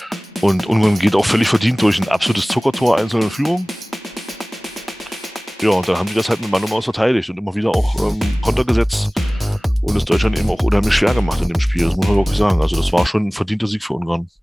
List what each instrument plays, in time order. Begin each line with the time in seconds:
0.00 closed hi-hat
0.12 kick, snare, closed hi-hat, tambourine
0.24 closed hi-hat, tambourine
0.36 snare, open hi-hat
0.48 closed hi-hat, tambourine
0.60 kick, snare, closed hi-hat, tambourine
0.71 closed hi-hat, tambourine
0.83 snare, open hi-hat
0.95 closed hi-hat, tambourine
1.07 kick, snare, closed hi-hat, tambourine
1.19 open hi-hat, tambourine
1.31 snare, open hi-hat
1.43 closed hi-hat, tambourine
1.55 kick, snare, closed hi-hat, tambourine
1.67 closed hi-hat, tambourine
1.79 snare, open hi-hat
1.90 closed hi-hat, tambourine
2.02 kick, snare, closed hi-hat, tambourine
2.14 closed hi-hat, tambourine
2.26 snare, open hi-hat
2.38 closed hi-hat, tambourine
2.50 kick, snare, closed hi-hat, tambourine
2.62 closed hi-hat, tambourine
2.74 snare, open hi-hat
2.86 closed hi-hat, tambourine
2.98 kick, snare, closed hi-hat, tambourine
3.10 closed hi-hat, tambourine
3.21 snare, open hi-hat
3.33 closed hi-hat, tambourine
3.45 kick, snare, closed hi-hat, tambourine
3.57 closed hi-hat, tambourine
3.69 snare, open hi-hat
3.81 closed hi-hat, tambourine
3.93 kick, snare, closed hi-hat, tambourine
4.05 snare, closed hi-hat, tambourine
4.17 snare, open hi-hat
4.29 snare, closed hi-hat, tambourine
4.40 kick, snare, closed hi-hat, tambourine
4.52 snare, closed hi-hat, tambourine
4.64 snare, open hi-hat
4.76 snare, closed hi-hat, tambourine
4.88 kick, snare, closed hi-hat, tambourine
5.00 snare, open hi-hat, tambourine
5.12 snare, open hi-hat
5.24 snare, closed hi-hat, tambourine
5.36 kick, snare, closed hi-hat, tambourine
5.48 snare, closed hi-hat, tambourine
5.59 snare, open hi-hat
5.71 snare, closed hi-hat, tambourine
5.83 kick, snare, closed hi-hat, tambourine
5.95 snare, closed hi-hat, tambourine
6.07 snare, open hi-hat
6.19 snare, closed hi-hat, tambourine
6.31 kick, snare, closed hi-hat, tambourine
6.43 snare, closed hi-hat, tambourine
6.55 snare, open hi-hat
6.67 snare, closed hi-hat, tambourine
7.74 kick, closed hi-hat, crash, tambourine
7.86 closed hi-hat
7.98 analog synth bass G#1, open hi-hat, tambourine
8.09 closed hi-hat, tambourine
8.21 kick, snare, closed hi-hat, tambourine
8.33 closed hi-hat
8.45 analog synth bass G#1, open hi-hat, tambourine
8.57 closed hi-hat, tambourine
8.69 kick, closed hi-hat, tambourine
8.81 closed hi-hat, tambourine
8.93 analog synth bass G#1, open hi-hat, tambourine
9.05 closed hi-hat, tambourine
9.17 kick, snare, closed hi-hat, tambourine
9.29 closed hi-hat
9.40 analog synth bass G#1, open hi-hat, tambourine
9.52 closed hi-hat, tambourine
9.64 kick, closed hi-hat, tambourine
9.76 closed hi-hat
9.88 analog synth bass D#1, open hi-hat, tambourine
10.00 closed hi-hat, tambourine
10.12 kick, snare, closed hi-hat, tambourine
10.24 closed hi-hat
10.36 analog synth bass D#1, snare, open hi-hat, tambourine
10.48 closed hi-hat, tambourine
10.59 kick, closed hi-hat, tambourine
10.71 closed hi-hat, tambourine
10.83 analog synth bass D#1, open hi-hat, tambourine
10.95 closed hi-hat, tambourine
11.07 kick, snare, closed hi-hat, tambourine
11.19 closed hi-hat
11.31 analog synth bass D#1, open hi-hat, tambourine
11.43 closed hi-hat, tambourine
11.55 kick, closed hi-hat, tambourine
11.67 closed hi-hat
11.79 analog synth bass F#1, open hi-hat, tambourine
11.90 closed hi-hat, tambourine
12.02 kick, snare, closed hi-hat, tambourine
12.14 closed hi-hat
12.26 analog synth bass F#1, open hi-hat, tambourine
12.38 closed hi-hat, tambourine
12.50 kick, closed hi-hat, tambourine
12.62 closed hi-hat, tambourine
12.74 analog synth bass F#1, open hi-hat, tambourine
12.86 closed hi-hat, tambourine
12.98 kick, snare, closed hi-hat, tambourine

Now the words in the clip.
Und Ungarn geht auch völlig verdient durch ein absolutes Zuckertor einzelne Führung. Ja, und dann haben die das halt mit Mann und Maus verteidigt und immer wieder auch ähm, Konter gesetzt und es Deutschland eben auch unheimlich schwer gemacht in dem Spiel. Das muss man wirklich sagen. Also das war schon ein verdienter Sieg für Ungarn.